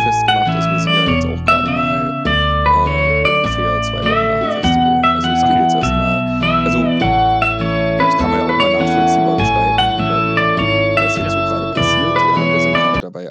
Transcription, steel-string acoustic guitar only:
0.00 1.02 A2 medium
0.45 1.03 E3 medium
0.45 1.04 A3 medium
0.45 1.04 C#4 medium
0.45 1.04 E4 medium
1.06 1.64 B2 medium
1.66 2.23 C#3 medium
2.25 2.83 D3 medium
2.84 3.42 D3 medium
2.84 3.42 A3 medium
2.84 3.42 D4 medium
2.84 3.43 F#4 medium
3.44 4.59 A2 medium
4.02 4.40 D3 medium
4.02 4.40 A3 medium
4.02 4.41 D4 medium
4.02 4.40 F#4 medium
4.41 4.62 D4 soft
4.41 4.61 F#4 medium
4.63 5.78 E2 medium
5.22 5.80 E3 soft
5.22 5.80 G#3 medium
5.22 5.80 B3 medium
5.22 5.81 E4 medium
5.81 6.96 B2 medium
6.40 6.98 E3 soft
6.40 6.98 G#3 soft
6.40 6.99 B3 medium
6.40 6.99 E4 medium
7.00 8.15 A2 medium
7.59 7.96 E3 medium
7.59 7.97 A3 medium
7.59 7.97 C#4 medium
7.59 7.97 E4 soft
7.98 8.20 C#4 soft
7.98 8.18 E4 medium
8.19 9.34 E2 medium
8.78 9.36 E3 medium
8.78 9.36 A3 medium
8.78 9.37 C#4 medium
8.78 9.37 E4 medium
9.38 10.53 A2 medium
9.97 10.55 E3 medium
9.97 10.55 A3 medium
9.97 10.56 C#4 medium
9.97 10.56 E4 medium
10.57 11.14 G#2 medium
11.16 11.73 F#2 medium
11.75 12.90 E2 medium
12.34 12.72 E3 soft
12.34 12.72 G#3 medium
12.34 12.73 B3 medium
12.34 12.72 E4 medium
12.73 12.95 B3 soft
12.73 12.93 E4 medium
12.94 13.00 F#2 medium

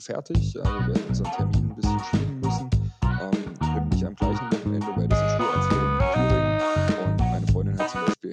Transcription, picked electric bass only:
0.35 0.47 G#1 medium
0.79 0.92 B1 medium
1.09 1.22 B1 medium
1.39 1.52 G#1 medium
1.54 1.66 G#1 medium
1.83 1.96 G#2 loud
2.13 2.26 G#1 medium
2.43 2.56 A1 medium
2.73 2.85 G#1 medium
3.03 3.15 B1 medium
3.46 muted picked electric bass stroke soft
3.61 3.87 D#2 medium
3.91 4.04 F#2 medium
4.22 4.34 G#2 medium
4.66 4.79 G#2 medium
4.96 5.09 A1 medium
5.11 5.36 G#1 loud
5.56 5.73 F#1 medium
5.71 5.96 C#2 medium
6.16 6.28 B1 medium
6.30 6.55 G#1 medium
6.76 6.88 F#1 medium
7.06 7.18 G#1 medium
7.19 7.36 A#1 medium
7.36 7.47 A1 medium
7.49 7.74 G#1 loud
7.95 muted picked electric bass stroke soft

